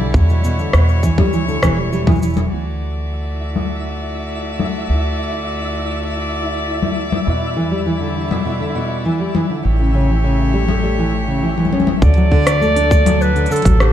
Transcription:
Already playing: G3 E4 D5
0.00 D3
0.14 E2 C#5, kick, cabasa
0.29 B2, cabasa
0.44 B2, cabasa
0.59 D3, cabasa
0.73 E2 B2, cross-stick, cabasa
0.89 cabasa
1.03 E3, kick, cabasa
1.18 G3, kick, low conga
1.33 D2 E3, cabasa
1.48 D3, cabasa
1.63 E1 E3, kick, cross-stick, cabasa
1.78 G3
1.93 G3, cabasa
2.07 E3, kick, low conga, cabasa
2.11 cabasa
2.15 cabasa
2.19 cabasa
2.22 E3, cabasa
2.26 cabasa
2.30 cabasa
2.33 low conga, cabasa
2.37 cabasa
2.52 D2 A3 E4 F#4 D5 E5
3.56 low conga
4.60 low conga
4.89 D2
6.83 low conga
7.12 low conga
7.27 E2 B2 G3 E4
7.57 E3
7.71 G3
7.86 E3
8.00 D3
8.31 B2, low conga
8.45 B2
8.60 D3
8.75 B2
9.05 E3
9.20 G3
9.35 E3, low conga
9.50 D3
9.64 A1 A3 G4 C#5
9.79 C#3
9.94 C#3
10.09 E3
10.24 C#3
10.54 G3
10.68 A3, low conga
10.83 G3
10.98 E3
11.27 C#3
11.43 E3
11.57 E3, low conga
11.65 low conga
11.72 C#4, low conga
11.80 low conga
11.87 low conga
12.02 D2 D3 F#3 D4 A4 D5, kick, cabasa
12.17 F#3, cabasa
12.31 D3, kick
12.47 cross-stick, open hi-hat, cabasa
12.61 A3, cabasa
12.76 D4, open hi-hat, cabasa
12.91 A3, kick, cabasa
13.06 F#3, open hi-hat, low conga, cabasa
13.21 B4, cabasa
13.36 D3, open hi-hat, cabasa
13.46 open hi-hat
13.50 D3 A4, cabasa
13.56 open hi-hat
13.65 A1 F#3, kick, open hi-hat, cabasa
13.80 D3 G4, cross-stick, cabasa

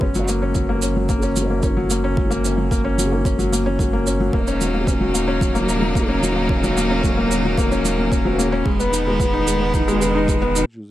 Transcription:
0.01 F#1 C#4, kick
0.15 F#3, shaker
0.28 A#3, shaker
0.42 C#4
0.55 F#3, kick, shaker
0.69 A#3
0.82 C#4, shaker
0.96 F#3
1.09 A#3, kick, shaker
1.22 C#4, shaker
1.36 F#3, shaker
1.50 A#3
1.63 C#4, kick, shaker
1.77 F#3
1.90 A#3, shaker
2.04 C#4
2.17 F#3, kick
2.30 A#3, shaker
2.44 C#4, shaker
2.58 F#3
2.71 A#3, kick, shaker
2.84 C#4
2.98 F#3, shaker
3.12 A#3
3.25 C#4, kick, shaker
3.39 F#3, shaker
3.52 A#3, shaker
3.66 C#4
3.79 F#3, kick, shaker
3.93 A#3
4.07 C#4, shaker
4.20 F#3
4.33 D#1 C#3 F#3 A#3 D#4, kick
4.47 C#4, shaker
4.61 F#3, shaker
4.74 A#3
4.87 C#4, kick, shaker
5.00 F#3
5.14 A#3, shaker
5.27 C#4
5.41 F#3, kick, shaker
5.55 A#3, shaker
5.69 C#4, shaker
5.82 F#3
5.95 A#3, kick, shaker
6.08 C#4
6.22 F#3, shaker
6.36 A#3
6.49 C#4, kick
6.63 F#3, shaker
6.77 A#3, shaker
6.90 C#4
7.03 F#3, kick, shaker
7.17 A#3
7.31 C#4, shaker
7.44 F#3
7.58 A#3, kick, shaker
7.71 C#4, shaker
7.84 F#3, shaker
7.98 A#3
8.11 C#4, kick, shaker
8.25 F#3
8.38 A#3, shaker
8.52 C#4
8.66 E1 D#3 G#3 B3, kick
8.80 B3, shaker
8.93 D#4, shaker
9.07 G#3
9.20 B3, kick, shaker
9.33 D#4
9.47 G#3, shaker
9.61 B3
9.74 D#4, kick, shaker
9.88 G#3, shaker
10.02 B3, shaker
10.15 D#4
10.28 G#3, kick, shaker
10.42 B3
10.55 D#4, shaker

